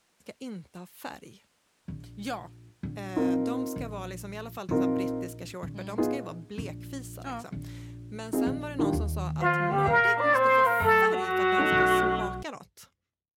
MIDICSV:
0, 0, Header, 1, 5, 480
1, 0, Start_track
1, 0, Tempo, 468019
1, 1466, Time_signature, 4, 2, 24, 8
1, 12752, End_track
2, 0, Start_track
2, 0, Title_t, "Muted trumpet"
2, 0, Program_c, 0, 59
2, 9662, Note_on_c, 0, 65, 77
2, 9975, Note_on_c, 0, 67, 74
2, 9990, Note_off_c, 0, 65, 0
2, 10122, Note_off_c, 0, 67, 0
2, 10133, Note_on_c, 0, 70, 85
2, 10464, Note_on_c, 0, 74, 86
2, 10479, Note_off_c, 0, 70, 0
2, 10613, Note_on_c, 0, 72, 97
2, 10628, Note_off_c, 0, 74, 0
2, 10939, Note_on_c, 0, 70, 82
2, 10954, Note_off_c, 0, 72, 0
2, 11085, Note_off_c, 0, 70, 0
2, 11104, Note_on_c, 0, 69, 87
2, 11393, Note_off_c, 0, 69, 0
2, 11446, Note_on_c, 0, 66, 82
2, 12752, Note_off_c, 0, 66, 0
2, 12752, End_track
3, 0, Start_track
3, 0, Title_t, "Grand piano"
3, 0, Program_c, 1, 0
3, 3242, Note_on_c, 1, 63, 46
3, 3243, Note_on_c, 1, 60, 53
3, 3245, Note_on_c, 1, 65, 49
3, 3254, Note_on_c, 1, 70, 55
3, 3839, Note_off_c, 1, 60, 0
3, 3839, Note_off_c, 1, 63, 0
3, 3840, Note_off_c, 1, 65, 0
3, 3845, Note_off_c, 1, 70, 0
3, 4826, Note_on_c, 1, 60, 55
3, 4827, Note_on_c, 1, 63, 49
3, 4830, Note_on_c, 1, 65, 55
3, 4834, Note_on_c, 1, 70, 62
3, 5306, Note_off_c, 1, 60, 0
3, 5306, Note_off_c, 1, 63, 0
3, 5308, Note_off_c, 1, 65, 0
3, 5310, Note_off_c, 1, 70, 0
3, 6130, Note_on_c, 1, 63, 56
3, 6131, Note_on_c, 1, 59, 59
3, 6135, Note_on_c, 1, 65, 58
3, 6135, Note_on_c, 1, 68, 70
3, 6259, Note_off_c, 1, 63, 0
3, 6260, Note_off_c, 1, 59, 0
3, 6261, Note_off_c, 1, 65, 0
3, 6261, Note_off_c, 1, 68, 0
3, 8540, Note_on_c, 1, 60, 50
3, 8541, Note_on_c, 1, 63, 49
3, 8544, Note_on_c, 1, 65, 46
3, 8549, Note_on_c, 1, 68, 59
3, 8665, Note_off_c, 1, 60, 0
3, 8666, Note_off_c, 1, 63, 0
3, 8667, Note_off_c, 1, 65, 0
3, 8670, Note_off_c, 1, 68, 0
3, 9011, Note_on_c, 1, 62, 56
3, 9013, Note_on_c, 1, 58, 46
3, 9015, Note_on_c, 1, 65, 52
3, 9017, Note_on_c, 1, 51, 52
3, 9021, Note_on_c, 1, 67, 55
3, 9141, Note_off_c, 1, 62, 0
3, 9142, Note_off_c, 1, 58, 0
3, 9143, Note_off_c, 1, 65, 0
3, 9144, Note_off_c, 1, 51, 0
3, 9146, Note_off_c, 1, 67, 0
3, 11878, Note_on_c, 1, 57, 65
3, 11882, Note_on_c, 1, 61, 61
3, 11885, Note_on_c, 1, 66, 70
3, 11889, Note_on_c, 1, 63, 60
3, 12480, Note_off_c, 1, 57, 0
3, 12482, Note_off_c, 1, 61, 0
3, 12484, Note_off_c, 1, 66, 0
3, 12486, Note_off_c, 1, 63, 0
3, 12752, End_track
4, 0, Start_track
4, 0, Title_t, "Tenor saxophone"
4, 0, Program_c, 2, 66
4, 9645, Note_on_c, 2, 53, 66
4, 9952, Note_on_c, 2, 55, 61
4, 9968, Note_off_c, 2, 53, 0
4, 10099, Note_off_c, 2, 55, 0
4, 10105, Note_on_c, 2, 58, 72
4, 10432, Note_on_c, 2, 62, 76
4, 10447, Note_off_c, 2, 58, 0
4, 10599, Note_on_c, 2, 60, 78
4, 10614, Note_off_c, 2, 62, 0
4, 10914, Note_on_c, 2, 58, 73
4, 10930, Note_off_c, 2, 60, 0
4, 11062, Note_off_c, 2, 58, 0
4, 11068, Note_on_c, 2, 57, 67
4, 11374, Note_off_c, 2, 57, 0
4, 11405, Note_on_c, 2, 54, 78
4, 12752, Note_off_c, 2, 54, 0
4, 12752, End_track
5, 0, Start_track
5, 0, Title_t, "Upright bass"
5, 0, Program_c, 3, 32
5, 1929, Note_on_c, 3, 34, 55
5, 2733, Note_off_c, 3, 34, 0
5, 2904, Note_on_c, 3, 34, 70
5, 3701, Note_off_c, 3, 34, 0
5, 3855, Note_on_c, 3, 34, 64
5, 4657, Note_off_c, 3, 34, 0
5, 4806, Note_on_c, 3, 34, 71
5, 5613, Note_off_c, 3, 34, 0
5, 5771, Note_on_c, 3, 34, 60
5, 6576, Note_off_c, 3, 34, 0
5, 6745, Note_on_c, 3, 34, 68
5, 7543, Note_off_c, 3, 34, 0
5, 7716, Note_on_c, 3, 34, 67
5, 8510, Note_off_c, 3, 34, 0
5, 8680, Note_on_c, 3, 34, 75
5, 9122, Note_off_c, 3, 34, 0
5, 9157, Note_on_c, 3, 39, 72
5, 9920, Note_off_c, 3, 39, 0
5, 9959, Note_on_c, 3, 38, 64
5, 10100, Note_off_c, 3, 38, 0
5, 10115, Note_on_c, 3, 46, 78
5, 11032, Note_off_c, 3, 46, 0
5, 11073, Note_on_c, 3, 42, 69
5, 11991, Note_off_c, 3, 42, 0
5, 12021, Note_on_c, 3, 35, 82
5, 12752, Note_off_c, 3, 35, 0
5, 12752, End_track
0, 0, End_of_file